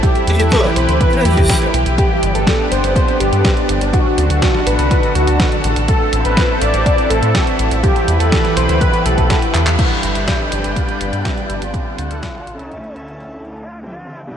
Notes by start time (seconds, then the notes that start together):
Already playing: E4
0.03 E3 G4 B4, kick, closed hi-hat
0.15 closed hi-hat
0.27 E2, closed hi-hat
0.39 E2 A4, closed hi-hat
0.52 kick, snare, closed hi-hat
0.64 snare
0.76 B1 C5, closed hi-hat
0.88 D2, closed hi-hat
1.01 B4, kick, closed hi-hat
1.13 closed hi-hat
1.25 E2 G4, closed hi-hat
1.37 E2, kick, closed hi-hat
1.49 kick, snare, closed hi-hat
1.62 closed hi-hat
1.74 B1, closed hi-hat
1.86 B1, closed hi-hat
1.98 B3 D4 G4, kick, closed hi-hat
2.23 G1, closed hi-hat
2.35 G1 A4, closed hi-hat
2.47 kick, snare, closed hi-hat
2.71 G1 C5, closed hi-hat
2.84 G1, closed hi-hat
2.96 C5, kick, closed hi-hat
3.08 closed hi-hat
3.20 G1 G4, closed hi-hat
3.32 G2, closed hi-hat
3.45 kick, snare, closed hi-hat
3.57 closed hi-hat
3.69 G1, closed hi-hat
3.81 G1, closed hi-hat
3.93 D3 F#4 A4, kick, closed hi-hat
4.18 D2, closed hi-hat
4.30 D2 F#4, closed hi-hat
4.42 kick, snare, closed hi-hat
4.55 snare
4.67 A1 B4, closed hi-hat
4.79 C2, closed hi-hat
4.91 B4, kick, closed hi-hat
5.03 closed hi-hat
5.15 D2 F#4, closed hi-hat
5.27 D2, closed hi-hat
5.40 kick, snare, closed hi-hat
5.52 closed hi-hat
5.64 A1, closed hi-hat
5.76 A1, closed hi-hat
5.88 C4 E4 A4, kick, closed hi-hat
6.13 A1, closed hi-hat
6.25 A1 B4, closed hi-hat
6.37 kick, snare, closed hi-hat
6.61 A1 D5, closed hi-hat
6.74 A1, closed hi-hat
6.86 D5, kick, closed hi-hat
6.98 closed hi-hat
7.10 A1 A4, closed hi-hat
7.23 A2, closed hi-hat
7.35 kick, snare, closed hi-hat
7.47 closed hi-hat
7.59 A1, closed hi-hat
7.71 A1, closed hi-hat
7.83 E3 G4 B4, kick, closed hi-hat
7.96 closed hi-hat
8.08 E2, closed hi-hat
8.20 E2 A4, closed hi-hat
8.32 kick, snare, closed hi-hat
8.45 snare, closed hi-hat
8.57 B1 C5, closed hi-hat
8.69 D2, closed hi-hat
8.81 B4, kick, closed hi-hat
8.93 closed hi-hat
9.06 B1 A4, closed hi-hat
9.18 B1, kick, closed hi-hat
9.30 kick, snare, closed hi-hat
9.42 closed hi-hat
9.54 E2, clap, closed hi-hat
9.67 E2, clap, closed hi-hat
9.79 G3 D4 B4 G5, kick, closed hi-hat, crash
10.03 G1, closed hi-hat
10.15 G1, closed hi-hat
10.28 kick, snare, closed hi-hat
10.52 G1, closed hi-hat
10.64 G1, closed hi-hat
10.76 kick, closed hi-hat
10.89 closed hi-hat
11.01 G1, closed hi-hat
11.13 G2, closed hi-hat
11.25 kick, snare, closed hi-hat
11.38 closed hi-hat
11.49 G1, closed hi-hat
11.62 G1, closed hi-hat
11.74 D3 A4 F#5, kick, closed hi-hat
11.98 D2, closed hi-hat
12.11 D2, closed hi-hat
12.23 kick, snare, closed hi-hat
12.35 snare
12.47 A1, closed hi-hat
12.59 C2, closed hi-hat
12.71 kick, closed hi-hat
12.84 closed hi-hat
12.96 D2, closed hi-hat
13.08 D2, closed hi-hat
13.20 kick, snare, closed hi-hat
13.33 closed hi-hat
13.45 A1, closed hi-hat
13.57 A1, closed hi-hat